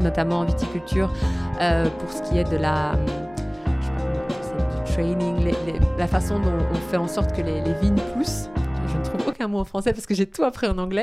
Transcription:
0.00 0.60 C2 medium
0.00 1.20 C3 medium
0.00 0.87 D#3 medium
0.00 1.20 A#3 medium
0.00 0.87 C4 medium
0.00 0.91 C4 medium
0.00 1.20 D#4 medium
0.00 0.87 G4 medium
0.00 0.45 D5 medium
0.00 kick medium
0.00 closed hi-hat medium
0.30 1.22 A#5 medium
0.30 closed hi-hat medium
0.47 0.59 G1 medium
0.47 0.60 C5 medium
0.47 kick loud
0.47 closed hi-hat medium
0.61 1.22 C5 loud
0.61 snare loud
0.92 1.16 G1 medium
0.92 1.23 C4 medium
0.92 kick loud
0.92 closed hi-hat medium
1.09 closed hi-hat medium
1.22 1.47 F1 loud
1.22 3.06 F2 medium
1.22 3.65 D#3 medium
1.22 3.32 F3 medium
1.22 3.65 G#3 medium
1.22 3.32 D#4 medium
1.22 3.65 F4 medium
1.22 3.32 G#4 loud
1.22 kick loud
1.22 closed hi-hat medium
1.39 closed hi-hat soft
1.53 2.11 C5 medium
1.53 closed hi-hat medium
1.69 kick medium
1.69 closed hi-hat medium
1.84 snare loud
2.00 closed hi-hat soft
2.14 3.36 D#4 medium
2.14 2.42 D#5 medium
2.14 closed hi-hat medium
2.31 2.80 F1 medium
2.31 kick loud
2.31 closed hi-hat medium
2.44 2.89 D5 medium
2.44 closed hi-hat medium
2.61 closed hi-hat soft
2.75 3.67 G#4 medium
2.75 closed hi-hat medium
2.92 3.04 G1 medium
2.92 3.19 C5 medium
2.92 kick loud
2.92 closed hi-hat medium
3.07 3.69 F4 loud
3.07 snare loud
3.23 closed hi-hat soft
3.37 3.50 G#1 medium
3.37 3.67 D#4 medium
3.37 closed hi-hat medium
3.54 closed hi-hat medium
3.66 5.50 C2 medium
3.66 4.16 C2 loud
3.66 6.10 C3 medium
3.66 5.78 D#3 medium
3.66 6.10 A#3 medium
3.66 5.78 C4 medium
3.66 6.10 D#4 loud
3.66 5.78 G4 medium
3.66 kick loud
3.66 closed hi-hat medium
3.84 closed hi-hat soft
3.98 4.56 C5 medium
3.98 closed hi-hat medium
4.14 closed hi-hat medium
4.29 snare loud
4.45 muted fingered electric bass stroke soft
4.45 closed hi-hat soft
4.57 4.84 A#1 medium
4.57 5.81 C4 medium
4.57 4.86 D#5 medium
4.57 kick loud
4.57 closed hi-hat medium
4.76 closed hi-hat soft
4.90 5.34 D5 medium
4.90 kick medium
4.90 closed hi-hat medium
5.06 closed hi-hat soft
5.20 6.12 A#5 medium
5.20 closed hi-hat medium
5.36 5.49 G1 medium
5.36 5.49 C5 medium
5.36 kick loud
5.36 closed hi-hat medium
5.51 6.12 C5 loud
5.51 snare loud
5.67 closed hi-hat soft
5.81 6.06 G1 medium
5.81 6.12 C4 medium
5.81 kick loud
5.81 closed hi-hat medium
5.99 closed hi-hat medium
6.12 6.37 F1 loud
6.12 7.96 F2 loud
6.12 8.54 D#3 medium
6.12 8.22 F3 medium
6.12 8.55 G#3 medium
6.12 8.22 D#4 medium
6.12 8.55 F4 medium
6.12 8.22 G#4 medium
6.12 kick loud
6.12 closed hi-hat medium
6.29 closed hi-hat soft
6.42 7.00 C5 medium
6.42 kick loud
6.42 closed hi-hat medium
6.59 kick loud
6.59 closed hi-hat medium
6.74 snare loud
7.04 8.25 D#4 medium
7.04 7.31 D#5 medium
7.04 closed hi-hat medium
7.21 7.70 F1 medium
7.21 kick loud
7.21 closed hi-hat soft
7.34 7.79 D5 medium
7.34 closed hi-hat medium
7.65 8.57 G#4 medium
7.65 closed hi-hat medium
7.82 7.94 G1 medium
7.82 8.09 C5 medium
7.82 kick loud
7.82 closed hi-hat medium
7.97 8.58 F4 loud
7.97 snare loud
8.12 closed hi-hat soft
8.27 8.40 G#1 medium
8.27 8.57 D#4 medium
8.27 closed hi-hat medium
8.43 closed hi-hat medium
8.55 9.34 C2 medium
8.55 9.06 C2 loud
8.55 9.34 C3 medium
8.55 9.34 D#3 medium
8.55 9.34 A#3 medium
8.55 9.34 C4 medium
8.55 9.34 D#4 loud
8.55 9.34 G4 medium
8.55 kick loud
8.55 closed hi-hat medium
8.74 closed hi-hat soft
8.88 9.34 C5 medium
8.88 closed hi-hat medium
9.04 closed hi-hat medium
9.19 snare loud

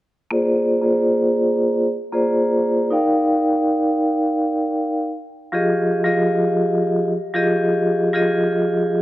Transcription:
0.30 0.78 A#3 medium
0.30 0.78 F4 medium
0.30 0.78 G#4 medium
0.30 0.79 C5 medium
0.30 0.79 D5 loud
0.81 1.86 A#3 medium
0.81 1.86 F4 medium
0.81 1.87 G#4 medium
0.81 1.87 C5 medium
0.81 1.87 D5 loud
2.12 2.86 A#3 medium
2.12 2.87 F4 medium
2.12 2.87 G#4 medium
2.12 2.87 C5 medium
2.12 2.88 D5 loud
2.90 5.04 D#4 medium
2.90 5.04 A#4 medium
2.90 5.04 D5 medium
2.90 5.04 F5 medium
2.90 5.05 G5 medium
5.52 6.00 F3 medium
5.52 6.00 F4 medium
5.52 6.00 G4 medium
5.52 6.00 G#4 medium
5.52 6.01 D#5 loud
6.04 7.08 F3 medium
6.04 7.09 F4 medium
6.04 7.09 G4 medium
6.04 7.09 G#4 medium
6.04 7.09 D#5 loud
7.34 8.08 F3 medium
7.34 8.08 F4 medium
7.34 8.09 G4 medium
7.34 8.09 G#4 medium
7.34 8.09 D#5 loud
8.13 9.02 F3 medium
8.13 9.02 F4 medium
8.13 9.02 G4 medium
8.13 9.02 G#4 medium
8.13 9.02 D#5 medium

